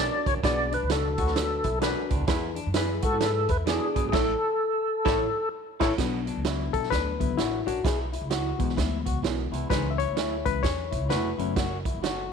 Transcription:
Already playing: F#2 D4 F#4 D5
0.00 B4 D5
0.26 C#2 F#2 C#5, kick, closed hi-hat
0.37 A#1
0.43 B1 B2 B3 D4 F#4 G#4 D5, kick, snare, closed hi-hat
0.71 D4 B4, closed hi-hat
0.83 C#2
0.89 D4 F#4 A4 B4, snare, closed hi-hat
1.18 D2 A2 F#4, kick, closed hi-hat
1.27 D4 F#4 B4, snare
1.36 D4 F#4 B4, snare, closed hi-hat
1.64 B1 E4, kick, closed hi-hat
1.81 F#2 D4 F#4 B4, snare, closed hi-hat
2.10 C#2 E2 D4, kick, closed hi-hat
2.21 D#2
2.27 E2 E3 E4 G#4 B4, kick, snare, closed hi-hat
2.55 D4, closed hi-hat
2.66 F#2
2.74 E4 G#4 B4, snare, closed hi-hat
3.02 G#2 F#4 A4, kick, closed hi-hat
3.12 E4 G#4 B4
3.20 E4 G#4 B4, snare, closed hi-hat
3.49 E2 E4 B4, kick, closed hi-hat
3.66 B2 D4 E4 G#4 B4 D5, snare, closed hi-hat
3.95 F#2 B2, kick, closed hi-hat
4.05 G#1
4.09 A2 E4 G#4
4.13 A1 A2 E4 A4 C#5, kick, snare, crash
5.05 A1 A2 E4 A4 C#5, kick, snare
5.80 A1 E2 E4 A4 C#5, kick, snare, crash
5.97 B1 B2 F#3 B3 D4, kick, snare, closed hi-hat
6.27 D4, closed hi-hat
6.37 C#2
6.44 D4 E4 F#4 B4, snare, closed hi-hat
6.73 B1 A4, kick, closed hi-hat
6.83 snare
6.90 D2 D4 B4, kick, snare, closed hi-hat
7.20 C#2 D3 F#3 B3 E4, kick, closed hi-hat
7.38 A1 F#2 D4 E4 F#4 B4, snare, closed hi-hat
7.66 A#1 F#2 D4 F#4, closed hi-hat
7.84 B1 E2 E4 G#4, kick, snare, closed hi-hat
8.13 E4, closed hi-hat
8.21 C#2
8.30 E4 F#4 G#4 B4, snare, closed hi-hat
8.58 B1 G#2 E3 G#3 B3, kick, closed hi-hat
8.69 snare
8.77 D2 E4, kick, snare, closed hi-hat
9.06 C#2 F#4, kick, closed hi-hat
9.22 B1 F#2 E4 G#4 B4, snare, closed hi-hat
9.51 C2 E2 E4, closed hi-hat
9.69 C#2 G#2 E3 G#3 C#4 B4, kick, snare, closed hi-hat
9.91 E5
9.98 E4 C#5, closed hi-hat
10.08 D2
10.16 E4 G#4 C#5, snare, closed hi-hat
10.45 C#2 E3 G#3 C#4 B4, kick, closed hi-hat
10.63 E2 C#4 C#5, kick, snare, closed hi-hat
10.91 C#2 E4, kick, closed hi-hat
11.09 F1 E2 E4 F#4 G#4 B4 C#5, snare, closed hi-hat
11.38 F#1 E2 F#3 A3 C#4 E4, closed hi-hat
11.56 F#2 F#4, kick, snare, closed hi-hat
11.85 E4, kick, closed hi-hat
11.94 F#1
12.02 F#4 A4 C#5, snare, closed hi-hat

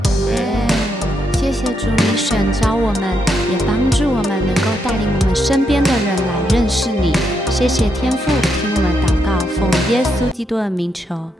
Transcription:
0.05 G1 G3 G4 A#4 D5 A#5, kick, closed hi-hat, crash
0.21 G1
0.37 A#3, closed hi-hat
0.53 G1
0.69 G1 D4, snare, closed hi-hat
1.02 G1 G3 F4, closed hi-hat
1.18 G1
1.34 G1 A#3, kick, closed hi-hat
1.50 G1
1.66 D4, closed hi-hat
1.82 G1
1.98 G2 G3 D4, snare, closed hi-hat
2.31 G1 A#3, closed hi-hat
2.47 G1
2.63 G1 G3 C5, kick, closed hi-hat
2.79 G1
2.95 A#3 F4, closed hi-hat
3.11 G1
3.27 G1 D4, snare, closed hi-hat
3.60 G1 G3, closed hi-hat
3.76 G1
3.92 G1 A#3, kick, closed hi-hat
4.08 G1
4.24 D4, closed hi-hat
4.40 G1
4.56 G2 G3, snare, closed hi-hat
4.89 G1 A#3, closed hi-hat
5.05 G1
5.21 C2 G3 A#4 D#5 G5, kick, closed hi-hat
5.37 C2
5.53 A#3, closed hi-hat
5.69 C2
5.85 C2 C4, snare, closed hi-hat
6.18 C2 G3 A4, closed hi-hat
6.34 C2
6.50 C2 A#3, kick, closed hi-hat
6.66 C2
6.82 C4, closed hi-hat
6.98 C2
7.14 G1 G3 F4, snare, closed hi-hat
7.47 C2 A#3, closed hi-hat
7.63 C2
7.79 C2 G3, kick, closed hi-hat
7.95 C2
8.11 A#3 D#4, closed hi-hat
8.27 C2, snare
8.44 C4, snare, closed hi-hat
8.76 C2 G3, closed hi-hat
8.92 C2
9.08 C2 A#3, kick, closed hi-hat
9.24 C2
9.40 C4, closed hi-hat
9.56 A#1
9.73 C2 D#4, snare, closed hi-hat
10.05 C2 D#4, closed hi-hat
10.21 G1

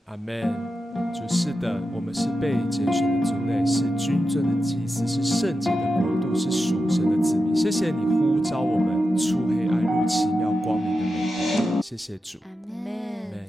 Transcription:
0.42 A#2 G#3 A#3 C#4
0.95 A#3
1.30 F3
1.65 A#3
2.17 A#3
2.52 A#3
2.87 F4
3.22 A#3
3.75 A#3
4.09 F3
4.44 A#3
4.96 A#3
5.31 A#3
5.66 F4
5.96 F#3 A#3
6.01 A#3 D#4 F#4
6.53 A#3
6.89 F3
7.04 A#3 D#4
7.23 A#3
7.75 A#3
8.10 A#3
8.45 F4
8.75 F#3 A#3
8.79 A#3 D#4
9.32 A#3
9.67 F3
9.82 A#3 D#4
9.88 F#5
10.02 A#3
10.18 reverse cymbal
11.54 G#3 A#3
11.58 A#1 A#3 C#4
11.62 F4

